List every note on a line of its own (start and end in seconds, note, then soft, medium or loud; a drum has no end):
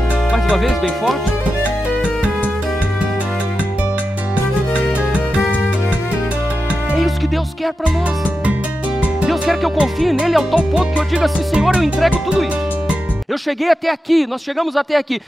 0.00 0.62 A#1 medium
0.00 1.29 F4 loud
0.00 1.27 G#4 medium
0.09 0.86 F3 medium
0.09 0.87 G#3 medium
0.09 0.29 D4 medium
0.09 0.87 D4 medium
0.09 0.87 F4 medium
0.09 high conga soft
0.09 high timbale medium
0.09 maracas medium
0.29 0.67 G#4 medium
0.29 high conga soft
0.29 high timbale medium
0.49 high conga medium
0.49 high timbale loud
0.49 claves medium
0.49 maracas medium
0.68 1.22 D2 medium
0.68 1.06 D5 medium
0.68 high timbale medium
0.68 maracas soft
0.87 muted steel-string acoustic guitar stroke medium
0.87 high conga soft
0.87 high timbale medium
0.87 claves medium
0.87 maracas medium
1.07 1.26 G#3 medium
1.07 1.26 D4 medium
1.07 1.26 F4 medium
1.07 1.45 G#4 medium
1.07 high conga soft
1.07 low timbale medium
1.26 2.17 G#1 medium
1.26 1.45 F3 medium
1.26 1.45 G#3 soft
1.26 1.45 D4 medium
1.26 1.44 F4 medium
1.26 1.42 G#4 medium
1.26 1.40 D5 medium
1.26 high conga medium
1.26 low timbale medium
1.26 maracas medium
1.40 1.53 C5 medium
1.40 1.53 D#5 medium
1.45 1.64 G#3 soft
1.45 1.65 D4 medium
1.45 1.64 F4 medium
1.45 1.84 G#4 medium
1.45 high conga medium
1.45 low timbale medium
1.45 maracas soft
1.53 1.67 D5 loud
1.53 1.65 F5 medium
1.64 2.42 D#3 medium
1.64 2.42 G#3 medium
1.64 2.43 B3 medium
1.64 2.42 D#4 medium
1.64 2.42 G#4 medium
1.64 1.87 D#5 loud
1.64 1.85 G#5 medium
1.64 high conga soft
1.64 high timbale medium
1.64 claves medium
1.64 maracas medium
1.85 2.22 D#4 medium
1.85 2.06 B4 loud
1.85 2.03 D#5 medium
1.85 high conga soft
2.04 2.26 A#4 loud
2.04 2.23 D#5 medium
2.04 high conga medium
2.04 high timbale medium
2.04 maracas medium
2.23 2.78 D#2 medium
2.23 2.63 G#4 loud
2.23 2.60 B4 medium
2.23 2.61 B4 medium
2.23 low conga medium
2.23 high timbale loud
2.23 claves medium
2.23 maracas soft
2.43 muted steel-string acoustic guitar stroke medium
2.43 high conga soft
2.43 low conga medium
2.43 maracas medium
2.62 2.80 G#3 medium
2.62 2.81 B3 medium
2.62 2.81 D#4 medium
2.62 3.23 G4 loud
2.62 2.81 G#4 medium
2.62 3.16 B4 medium
2.62 3.00 D#5 medium
2.62 high conga soft
2.62 high timbale medium
2.81 3.73 G2 medium
2.81 3.00 G#3 soft
2.81 3.01 B3 medium
2.81 3.00 D#4 medium
2.81 2.99 G#4 medium
2.81 high conga medium
2.81 high timbale loud
2.81 low timbale medium
2.81 claves medium
2.81 maracas medium
3.01 3.20 G#3 medium
3.01 3.19 B3 medium
3.01 3.20 D#4 medium
3.01 3.20 G4 medium
3.01 3.20 G#4 medium
3.01 high conga medium
3.01 maracas soft
3.20 3.98 G3 medium
3.20 3.97 B3 medium
3.20 3.39 D4 medium
3.20 3.60 F4 medium
3.20 3.98 F4 medium
3.20 3.60 B4 medium
3.20 high conga soft
3.20 high timbale medium
3.20 maracas medium
3.40 3.78 G4 medium
3.40 high conga soft
3.40 high timbale medium
3.40 maracas medium
3.59 high conga medium
3.59 high timbale medium
3.59 claves medium
3.59 maracas medium
3.78 4.33 G2 medium
3.78 4.16 D5 medium
3.78 maracas soft
3.98 muted steel-string acoustic guitar stroke medium
3.98 high conga soft
3.98 high timbale medium
3.98 claves medium
3.98 maracas medium
4.17 4.37 B3 medium
4.17 4.36 F4 medium
4.17 4.55 G4 medium
4.17 high conga soft
4.17 maracas medium
4.36 5.28 C2 medium
4.36 4.56 G3 medium
4.36 4.55 F4 medium
4.36 4.50 G4 loud
4.36 4.49 B4 medium
4.36 high conga medium
4.36 high timbale medium
4.36 low timbale medium
4.36 maracas medium
4.50 4.63 G#4 loud
4.50 4.62 C5 medium
4.56 4.76 B3 medium
4.56 4.75 F4 medium
4.56 4.94 G4 medium
4.56 high conga medium
4.56 maracas soft
4.63 4.99 A#4 loud
4.63 4.93 D#5 medium
4.75 5.52 C3 medium
4.75 5.53 D#3 medium
4.75 5.54 A#3 medium
4.75 5.53 C4 medium
4.75 5.53 G4 medium
4.75 high conga soft
4.75 high timbale loud
4.75 claves medium
4.75 maracas medium
4.95 5.33 D#4 medium
4.95 5.17 G#4 loud
4.95 5.15 C5 medium
4.95 high conga soft
4.95 maracas medium
5.14 5.34 A#4 loud
5.14 5.34 D#5 medium
5.14 high conga loud
5.14 high timbale medium
5.14 maracas medium
5.33 5.88 G2 medium
5.33 5.76 G4 medium
5.33 5.72 A#4 medium
5.33 5.71 A#4 medium
5.33 low conga medium
5.33 high timbale loud
5.33 claves medium
5.33 maracas soft
5.53 muted steel-string acoustic guitar stroke medium
5.53 high conga soft
5.53 low conga medium
5.53 maracas medium
5.72 5.91 D#3 medium
5.72 5.91 A#3 medium
5.72 5.92 C4 medium
5.72 6.15 F4 medium
5.72 5.91 G4 medium
5.72 6.12 A#4 medium
5.72 6.11 D#5 medium
5.72 high conga soft
5.72 high timbale medium
5.72 maracas medium
5.92 6.83 A#1 medium
5.92 6.11 D#3 soft
5.92 6.11 A#3 medium
5.92 6.11 C4 medium
5.92 6.10 G4 medium
5.92 high conga medium
5.92 high timbale medium
5.92 claves medium
5.92 maracas medium
6.11 6.30 D#3 medium
6.11 6.31 A#3 medium
6.11 6.31 C4 medium
6.11 6.32 D#4 medium
6.11 6.30 G4 medium
6.11 6.31 G4 medium
6.11 6.30 G#4 medium
6.11 high conga medium
6.11 maracas soft
6.31 7.08 F3 medium
6.31 7.08 G#3 medium
6.31 6.50 D4 medium
6.31 7.64 D4 medium
6.31 7.09 D4 medium
6.31 7.63 F4 medium
6.31 7.09 F4 medium
6.31 high conga soft
6.31 high timbale medium
6.31 maracas medium
6.50 6.88 G#4 medium
6.50 high conga soft
6.50 high timbale medium
6.70 high conga medium
6.70 high timbale medium
6.70 claves medium
6.70 maracas medium
6.89 7.43 D2 medium
6.89 7.08 D5 medium
6.89 maracas soft
7.85 8.40 D#2 medium
7.85 8.63 D#3 medium
7.85 8.64 G3 medium
7.85 8.64 D4 medium
7.85 8.64 G4 medium
7.85 high conga soft
7.85 low agogo loud
7.85 claves medium
7.85 maracas medium
8.06 8.43 D4 medium
8.06 high conga soft
8.06 low agogo medium
8.06 maracas medium
8.25 high conga loud
8.25 maracas medium
8.44 8.98 C2 medium
8.44 8.63 A#4 medium
8.44 low conga medium
8.44 low agogo loud
8.44 claves medium
8.44 maracas soft
8.64 8.83 D#4 medium
8.64 muted steel-string acoustic guitar stroke medium
8.64 high conga soft
8.64 low agogo medium
8.64 maracas medium
8.83 9.01 D#3 medium
8.83 9.02 A#3 medium
8.83 9.02 C4 medium
8.83 9.02 G4 medium
8.83 9.21 G4 medium
8.83 high conga soft
8.83 maracas medium
9.02 9.93 D#2 medium
9.02 9.21 D#3 medium
9.02 9.21 A#3 medium
9.02 9.21 C4 medium
9.02 9.20 G4 medium
9.02 high conga medium
9.02 low timbale medium
9.02 low agogo loud
9.02 claves medium
9.02 maracas medium
9.21 9.39 D#3 medium
9.21 9.41 A#3 medium
9.21 9.41 C4 medium
9.21 9.40 D4 medium
9.21 9.40 G4 medium
9.21 high conga medium
9.21 maracas soft
9.41 10.17 D#3 medium
9.41 10.19 G3 medium
9.41 9.79 D4 medium
9.41 10.19 D4 medium
9.41 10.19 G4 loud
9.41 high conga soft
9.41 low agogo medium
9.41 maracas medium
9.61 high conga soft
9.80 10.18 A#4 medium
9.80 high conga loud
9.80 low agogo loud
9.80 claves medium
9.80 maracas medium
9.99 10.53 G#1 medium
9.99 maracas soft
10.18 10.38 D#5 medium
10.18 muted steel-string acoustic guitar stroke medium
10.18 high conga soft
10.18 low agogo loud
10.18 claves medium
10.18 maracas medium
10.37 10.56 G3 medium
10.37 10.56 C4 medium
10.37 10.57 D#4 medium
10.37 10.76 G4 medium
10.37 10.56 G#4 medium
10.37 high conga soft
10.37 low agogo medium
10.57 11.48 D#2 medium
10.57 10.76 G3 medium
10.57 10.76 C4 medium
10.57 10.76 D#4 medium
10.57 10.75 G#4 medium
10.57 high conga medium
10.57 maracas medium
10.76 10.95 G3 medium
10.76 10.96 C4 medium
10.76 10.96 D#4 medium
10.76 10.95 G#4 medium
10.76 11.15 A#4 medium
10.76 high conga medium
10.76 low agogo medium
10.76 maracas soft
10.95 11.72 D#3 medium
10.95 11.73 G3 medium
10.95 11.73 D4 medium
10.95 11.74 G4 medium
10.95 high conga soft
10.95 low agogo loud
10.95 claves medium
10.95 maracas medium
11.15 11.53 D4 medium
11.15 high conga soft
11.15 low agogo medium
11.35 high conga loud
11.35 maracas medium
11.53 12.08 C2 medium
11.53 11.73 A#4 medium
11.53 low conga medium
11.53 low agogo loud
11.53 claves medium
11.53 maracas soft
11.73 11.92 D#4 medium
11.73 muted steel-string acoustic guitar stroke medium
11.73 high conga soft
11.73 low conga medium
11.73 low agogo medium
11.73 maracas medium
11.92 12.11 D#3 medium
11.92 12.11 A#3 medium
11.92 12.12 C4 medium
11.92 12.11 G4 medium
11.92 12.30 G4 medium
11.92 high conga soft
11.92 maracas medium
12.12 13.03 D#2 medium
12.12 12.31 D#3 medium
12.12 12.31 A#3 medium
12.12 12.30 C4 medium
12.12 12.30 G4 medium
12.12 high conga medium
12.12 low timbale medium
12.12 low agogo loud
12.12 claves medium
12.12 maracas medium
12.31 12.48 D#3 medium
12.31 12.50 A#3 medium
12.31 12.50 C4 medium
12.31 12.50 D4 medium
12.31 12.50 G4 medium
12.31 high conga medium
12.31 maracas soft
12.50 13.23 D#3 medium
12.50 13.23 G3 medium
12.50 12.89 D4 medium
12.50 13.23 D4 medium
12.50 13.23 G4 medium
12.50 high conga soft
12.50 low agogo medium
12.50 maracas medium
12.70 high conga soft
12.70 maracas medium
12.89 13.23 A#4 medium
12.89 high conga loud
12.89 low agogo loud
12.89 claves medium
12.89 maracas medium
13.09 13.23 G#1 medium
13.09 high conga medium
13.09 maracas soft